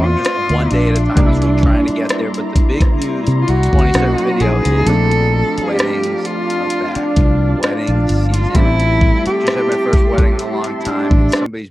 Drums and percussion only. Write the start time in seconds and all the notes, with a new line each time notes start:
0.25 cross-stick, closed hi-hat
0.49 closed hi-hat
0.71 closed hi-hat
0.96 closed hi-hat
1.17 kick, closed hi-hat
1.42 closed hi-hat
1.63 kick
1.88 closed hi-hat
2.09 cross-stick, closed hi-hat
2.34 closed hi-hat
2.55 kick, closed hi-hat
2.80 kick, cross-stick, closed hi-hat
3.01 closed hi-hat
3.26 closed hi-hat
3.48 closed hi-hat
3.63 closed hi-hat
3.73 kick
3.79 closed hi-hat
3.94 cross-stick, closed hi-hat
4.18 closed hi-hat
4.40 closed hi-hat
4.65 closed hi-hat
4.86 closed hi-hat
5.11 closed hi-hat
5.58 closed hi-hat
5.79 cross-stick, closed hi-hat
6.03 closed hi-hat
6.25 closed hi-hat
6.50 closed hi-hat
6.70 closed hi-hat
6.95 closed hi-hat
7.16 kick, closed hi-hat
7.63 cross-stick, closed hi-hat
7.87 closed hi-hat
8.09 closed hi-hat
8.34 closed hi-hat
8.55 kick, closed hi-hat
8.80 closed hi-hat
9.02 kick
9.26 closed hi-hat
9.47 cross-stick, closed hi-hat
9.72 closed hi-hat
9.93 kick, closed hi-hat
10.18 kick, closed hi-hat
10.39 closed hi-hat
10.64 closed hi-hat
10.85 closed hi-hat
11.11 kick
11.32 cross-stick, closed hi-hat